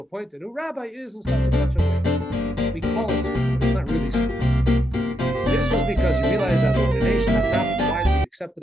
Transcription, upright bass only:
1.25 1.67 C2 medium
1.78 2.20 F2 medium
2.30 2.72 G1 medium
2.82 3.24 D2 medium
3.35 3.77 C2 medium
3.86 4.28 G1 medium
4.39 4.81 C2 medium
4.91 5.33 G1 medium
5.44 5.85 F1 medium
5.96 6.38 C2 medium
6.48 6.90 C2 medium
7.00 7.42 G1 medium
7.52 7.94 G1 medium
8.04 8.24 D2 medium

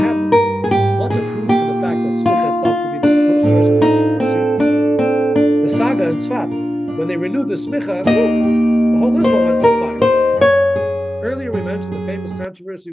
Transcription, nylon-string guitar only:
0.00 0.34 D#4 medium
0.32 0.63 A#4 medium
0.64 0.71 G#4 medium
0.71 1.10 G4 medium
1.10 1.49 G#4 medium
1.49 2.25 G4 medium
2.26 2.61 F4 medium
2.65 3.04 F4 medium
3.03 3.76 D4 medium
3.82 4.17 D#4 medium
4.20 4.55 C4 medium
4.60 4.94 D4 medium
4.99 5.35 C4 medium
5.36 7.63 D4 medium
8.07 9.18 D#5 loud
9.24 9.59 C5 medium
9.64 9.98 A#4 medium
10.02 10.36 C5 medium
10.41 12.28 C#5 medium

